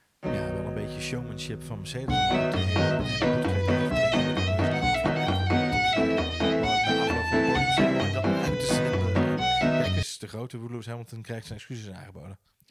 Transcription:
0.23 fm bass B1, nylon-string guitar D#3 F#3 B3 D#4
2.08 fm bass B1, violin F#5, davul low
2.20 davul high
2.30 nylon-string guitar D#3 F#3 B3 D#4, davul high
2.34 violin E5
2.43 davul high
2.54 fm bass F#2, violin D#5, davul high
2.69 violin D#5
2.76 nylon-string guitar D#3 F#3 B3 D#4, davul high
2.90 violin E5
2.98 fm bass B1, violin D#5, davul low
3.12 davul high
3.22 nylon-string guitar D#3 F#3 B3 D#4, violin B4, davul high
3.35 davul high
3.45 fm bass F#2, violin B4, davul high
3.67 nylon-string guitar D#3 F#3 B3 D#4, davul high
3.90 fm bass B1, violin E5, davul low
4.03 davul high
4.12 nylon-string guitar D#3 F#3 B3 D#4, violin D#5, davul high
4.26 davul high
4.36 fm bass F#2, violin D#5, davul high
4.48 violin E5
4.59 nylon-string guitar D#3 F#3 B3 D#4, davul high
4.73 violin F#5
4.81 fm bass B1, violin F#5, davul low
4.94 violin E5, davul high
5.04 nylon-string guitar D#3 F#3 B3 D#4, davul high
5.16 violin F#5, davul high
5.27 fm bass F#2, violin G5, davul high
5.40 davul high
5.47 nylon-string guitar D#3 F#3, violin F#5, davul high
5.51 nylon-string guitar B3 D#4
5.62 davul high
5.71 fm bass A1, violin F#5, davul low
5.84 davul high
5.93 nylon-string guitar E3, violin E5, davul high
5.97 nylon-string guitar A3 C4 E4
6.08 davul high
6.17 fm bass E2, violin D#5, davul high
6.31 violin D#5
6.40 nylon-string guitar E3 A3 C4 E4, davul high
6.53 violin E5
6.63 fm bass A1, violin F#5, davul low
6.76 davul high
6.86 nylon-string guitar E3 A3 C4 E4, violin G5
7.00 davul high
7.08 fm bass E2, violin A5, davul high
7.32 nylon-string guitar E3 A3 C4 E4
7.54 fm bass C2, violin F#5, davul low
7.67 davul high
7.77 nylon-string guitar E3 G3 C4 E4, violin E5, davul high
7.90 davul high
7.99 fm bass G2, violin D#5, davul high
8.13 violin E5
8.24 nylon-string guitar E3 G3 C4 E4, violin C5, davul high
8.46 fm bass B1, violin B4, davul low
8.60 davul high
8.68 nylon-string guitar D#3 F#3 B3 D#4, davul high
8.83 davul high
8.91 fm bass F#2, davul high
9.06 davul high
9.15 nylon-string guitar D#3 F#3 B3 D#4, davul high
9.30 davul high
9.38 fm bass B1, violin F#5
9.61 nylon-string guitar D#3 F#3 B3 D#4, violin E5
9.84 fm bass F#2, violin D#5
9.95 violin D#5

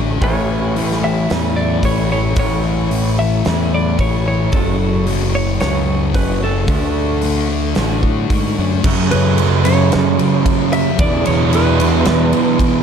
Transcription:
Already playing: fingered electric bass A1, distorted electric guitar D3 A3 D4, overdriven electric guitar F#4
0.21 fingered electric bass A1, distorted electric guitar A2 E3 A3, overdriven electric guitar C#4 E4, clean electric guitar C#5, kick, open hi-hat
0.75 distorted electric guitar A2 E3 A3, open hi-hat
0.84 clean electric guitar B4
0.91 snare
1.00 distorted electric guitar E3 A3, clean electric guitar E5
1.28 fingered electric bass E2, distorted electric guitar A2 E3 A3, overdriven electric guitar C#4 E4, snare, open hi-hat
1.56 clean electric guitar D5
1.82 fingered electric bass A1, distorted electric guitar A2 E3 A3, overdriven electric guitar C#4 E4, clean electric guitar C#5, kick, open hi-hat
2.10 distorted electric guitar E3 A3, overdriven electric guitar C#4 E4, clean electric guitar C#5
2.36 fingered electric bass A1, distorted electric guitar A2 E3 A3, overdriven electric guitar C#4 E4, clean electric guitar C#5, kick, open hi-hat
2.90 distorted electric guitar A2 E3 A3, open hi-hat
3.18 distorted electric guitar E3 A3, clean electric guitar E5
3.45 fingered electric bass E2, distorted electric guitar A2 E3 A3, overdriven electric guitar C#4 E4, snare, open hi-hat
3.74 clean electric guitar D5
3.98 fingered electric bass A1, distorted electric guitar A2 E3 A3, overdriven electric guitar C#4 E4, clean electric guitar C#5, kick, open hi-hat
4.25 distorted electric guitar E3 A3, overdriven electric guitar C#4 E4, clean electric guitar C#5
4.52 fingered electric bass F#1, distorted electric guitar F#2 C#3 F#3, overdriven electric guitar A3 C#4, clean electric guitar A4, kick, open hi-hat
4.56 overdriven electric guitar F#4
5.06 distorted electric guitar F#2 C#3 F#3, open hi-hat
5.33 distorted electric guitar C#3 F#3, clean electric guitar C#5
5.60 fingered electric bass C#2, distorted electric guitar F#2 C#3 F#3, overdriven electric guitar A3 C#4 F#4, clean electric guitar C#5, snare, open hi-hat
6.14 fingered electric bass F#1, distorted electric guitar F#2 C#3 F#3, overdriven electric guitar A3 C#4 F#4, clean electric guitar B4, kick, open hi-hat
6.40 distorted electric guitar C#3 F#3, overdriven electric guitar A3 C#4 F#4, clean electric guitar A4
6.67 fingered electric bass D2, distorted electric guitar D3 A3 D4, overdriven electric guitar F#4, kick, open hi-hat
7.21 distorted electric guitar D3 A3 D4, open hi-hat
7.49 distorted electric guitar A3 D4
7.75 fingered electric bass A1, distorted electric guitar D3 A3 D4, overdriven electric guitar F#4, snare, open hi-hat
8.03 fingered electric bass A2, kick
8.29 fingered electric bass G#2, distorted electric guitar D3 A3 D4, overdriven electric guitar F#4, kick, open hi-hat
8.56 fingered electric bass F#2, distorted electric guitar D4, overdriven electric guitar F#4
8.61 distorted electric guitar A3
8.83 distorted electric guitar F#2 C#3 F#3, fingered electric bass F#2, overdriven electric guitar A3 C#4 A4, kick, crash
9.11 fingered electric bass F#2, distorted electric guitar C#3 F#3, clean electric guitar B4, ride
9.38 distorted electric guitar F#2 C#3 F#3, ride
9.65 distorted electric guitar C#3 F#3, clean electric guitar C#5, ride
9.92 fingered electric bass F#2, snare, ride
10.19 distorted electric guitar C#3 F#3, ride
10.45 distorted electric guitar F#2 C#3 F#3, kick, ride
10.73 clean electric guitar E5, ride
10.99 distorted electric guitar E2 B2 E3, fingered electric bass E2, overdriven electric guitar B3 D4 G#4, clean electric guitar D5, kick, ride
11.25 fingered electric bass E2, distorted electric guitar B2 E3, clean electric guitar C#5, ride
11.52 distorted electric guitar E2 B2 E3, clean electric guitar B4, ride
11.79 distorted electric guitar B2 E3, ride
12.05 fingered electric bass E2, snare, ride
12.33 distorted electric guitar B2 E3, ride
12.59 distorted electric guitar E2 B2 E3, kick, ride

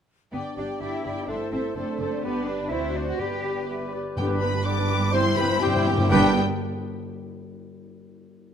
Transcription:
0.33 double bass section G1, cello section B3, french horn section B3 D4, clarinet G4, viola section G4, violin section D5 G5, cor anglais D5, flute section G5
0.56 double bass section G1, cello section D4, clarinet G4, viola section G4, cor anglais D5, violin section D5 G5, flute section G5
0.80 double bass section G1, cello section E4, clarinet G4, viola section G4, violin section D5 G5, cor anglais D5, flute section G5
1.04 double bass section G1, clarinet G4, viola section G4, violin section D5 G5, cor anglais D5, flute section G5
1.27 double bass section G1, french horn section A3 E4, cello section D4, clarinet A4, viola section A4, violin section C5 E5, cor anglais C5, flute section E5
1.51 double bass section G1, cello section C4, clarinet A4, viola section A4, cor anglais C5, violin section C5 E5, flute section E5
1.75 double bass section F#1, cello section A3, french horn section C4 D4, clarinet A4, viola section A4, violin section C5 D5, cor anglais C5, flute section D5
1.98 double bass section F#1, viola section A4, clarinet A4, violin section C5 D5, cor anglais C5, flute section D5
2.22 double bass section G1, cello section B3, french horn section B3, viola section G4, clarinet G4, violin section B4 D5, cor anglais B4, flute section D5
2.45 cello section D4, clarinet G4, cor anglais B4, flute section D5
2.68 double bass section D2, french horn section C4 F#4, cello section E4, clarinet F#4, viola section F#4, cor anglais C5, violin section C5 D5, flute section D5
2.93 cello section D4, clarinet F#4, cor anglais C5, flute section D5
3.07 cello section F#4
3.18 double bass section G1, timpani G2, french horn section B3 G4, cello section G4, clarinet G4, viola section G4, violin section B4 D5, cor anglais B4, flute section D5
3.42 clarinet G4, cor anglais B4, flute section D5
3.67 clarinet G4, cor anglais B4, flute section E5
3.92 clarinet G4, cor anglais B4, flute section D5
4.17 double bass section G1, timpani G2, cello section G2, viola section D3 B3, french horn section G3 D4, violin section B3 G4 G5, flute section G4, cor anglais G4, trumpet B4
4.30 viola section G3 D4, violin section D4 B4
4.40 viola section D3 B3, violin section B3 G4 B5, flute section B4, cor anglais B4
4.53 viola section G3 D4, violin section D4 B4
4.64 viola section D3 B3, french horn section G3 D4, violin section B3 G4 D6, trumpet B4, flute section D5, cor anglais D5
4.77 viola section G3 D4, violin section D4 B4
4.88 viola section D3 B3, violin section B3 G4
5.00 viola section G3 D4, violin section D4 B4
5.12 timpani G2, viola section E3 C4, french horn section G3 E4, violin section G4 C6, flute section C5, trumpet C5, cor anglais C5
5.25 timpani G2, viola section G3 E4, violin section E4 C5
5.35 timpani G2, viola section E3 C4, violin section G4 B5, flute section B4, cor anglais B4
5.43 timpani G2
5.49 timpani G2, viola section G3 E4, violin section E4 C5
5.59 timpani G2, viola section E3 C4, french horn section G3 E4, flute section G4, violin section G4 G5, cor anglais G4, trumpet C5
5.67 timpani G2
5.73 timpani G2, viola section G3 E4, violin section E4 C5
5.82 timpani G2, viola section E3 C4, violin section G4
5.91 timpani G2
5.98 timpani G2, viola section G3 E4, violin section E4 C5
6.10 double bass section G1, cello section G2, timpani G2, french horn section G3 D4, viola section G3 B3, violin section D4 G4 G5, cor anglais G4, trumpet B4, flute section G5

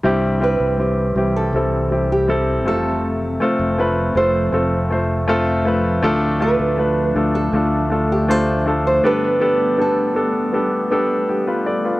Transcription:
0.03 fingered electric bass C2, grand piano G2 G3 C4 E4 G4, ambient pad E3 G3 C4
0.40 grand piano G3 C4 E4 G4, nylon-string guitar B4
0.60 fingered electric bass C2
0.78 grand piano G3 C4 E4 G4
1.15 fingered electric bass C2, grand piano G3 C4 E4 G4
1.36 nylon-string guitar A4
1.53 fingered electric bass C2, grand piano G3 C4 E4 A4
1.91 grand piano G3 C4 E4 G4
2.12 nylon-string guitar G4
2.28 grand piano G3 C4 E4 A4
2.66 fingered electric bass F1, grand piano C3 A3 C4 F4 A4, ambient pad F3 A3, nylon-string guitar A4
3.40 grand piano A3 C4 F4 A4
3.59 fingered electric bass F1
3.78 grand piano A3 C4 F4 B4
4.15 fingered electric bass F1, grand piano A3 C4 F4 A4, nylon-string guitar C5
4.52 fingered electric bass F1, grand piano A3 C4 F4 A4
4.90 grand piano A3 C4 F4 C5
5.28 grand piano A3 C4 F4 A4
5.65 grand piano A3 C4 F4 B4
6.02 fingered electric bass D2, grand piano A2 A3 D4 F4 A4, ambient pad D4
6.40 grand piano A3 D4 F4 A4, nylon-string guitar B4
6.59 fingered electric bass D2
6.78 grand piano A3 D4 F4 B4
7.10 nylon-string guitar A4
7.15 fingered electric bass D2, grand piano A3 D4 F4 A4
7.35 nylon-string guitar A4
7.53 fingered electric bass D2, grand piano A3 D4 F4 A4
7.90 grand piano A3 D4 F4 A4
8.12 nylon-string guitar G4
8.28 grand piano A3 D4 F4 C5, nylon-string guitar A4
8.66 grand piano A3 D4 F4 A4
8.87 nylon-string guitar C5
9.03 grand piano G2 D3 B3 D4 G4 A4, ambient pad G3 B3, nylon-string guitar B4
9.40 grand piano B3 D4 G4 A4
9.77 grand piano B3 D4 G4 A4, nylon-string guitar A4
10.15 grand piano B3 D4 G4 A4
10.53 grand piano B3 D4 G4 A4
10.91 grand piano B3 D4 G4 A4
11.29 grand piano D4 G4
11.47 grand piano F4 B4
11.66 grand piano A4 D5
11.85 grand piano F4 B4

